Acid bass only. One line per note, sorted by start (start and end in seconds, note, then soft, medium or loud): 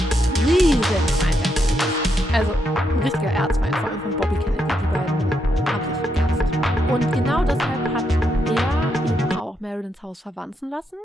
0.35 0.46 D#2 loud
0.48 0.54 D#2 medium
0.59 0.66 D#1 medium
0.72 0.82 D#3 medium
0.84 0.94 F#2 medium
0.96 1.06 D#2 medium
1.08 1.15 C#3 medium
1.20 1.34 D#3 medium
1.32 1.42 F2 loud
1.45 1.51 C#3 medium
1.56 1.70 D#1 medium
1.69 1.82 D#3 medium
1.81 1.91 G#2 medium
2.29 2.39 D#2 loud
2.41 2.48 D#2 medium
2.53 2.60 D#1 medium
2.65 2.75 D#3 medium
2.77 2.88 F#2 medium
2.90 2.99 D#2 medium
3.01 3.08 C#3 medium
3.14 3.27 D#3 medium
3.26 3.36 F2 loud
3.38 3.45 C#3 medium
3.50 3.64 D#1 medium
3.62 3.76 D#3 medium
3.74 3.84 G#2 medium
4.22 4.33 D#2 loud
4.35 4.41 D#2 medium
4.47 4.53 D#1 medium
4.59 4.69 D#3 medium
4.71 4.81 F#2 medium
4.83 4.93 D#2 medium
4.95 5.02 C#3 medium
5.07 5.21 D#3 medium
5.19 5.29 F2 loud
5.32 5.38 C#3 medium
5.43 5.57 D#1 medium
5.56 5.69 D#3 medium
5.67 5.78 G#2 medium
6.16 6.26 D#2 loud
6.28 6.35 D#2 medium
6.40 6.47 D#1 medium
6.53 6.62 D#3 medium
6.64 6.75 F#2 medium
6.77 6.87 D#2 medium
6.89 6.95 C#3 medium
7.01 7.14 D#3 medium
7.13 7.23 F2 loud
7.25 7.32 C#3 medium
7.37 7.51 D#1 medium
7.49 7.63 D#3 medium
7.61 7.71 G#2 medium
8.10 8.20 D#2 loud
8.22 8.28 D#2 medium
8.34 8.41 D#1 medium
8.46 8.56 D#3 medium
8.58 8.68 F#2 medium
8.70 8.80 D#2 medium
8.82 8.89 C#3 medium
8.95 9.08 D#3 medium
9.06 9.17 F2 loud
9.19 9.25 C#3 medium
9.31 9.35 F#3 loud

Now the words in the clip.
Riesenfeind der Kennedys. Also ein richtiger Erzfeind, vor allem von Bobby Kennedy. Die beiden haben sich gehasst. Und genau deshalb hat er eben auch Marilyns Haus verwanzen lassen.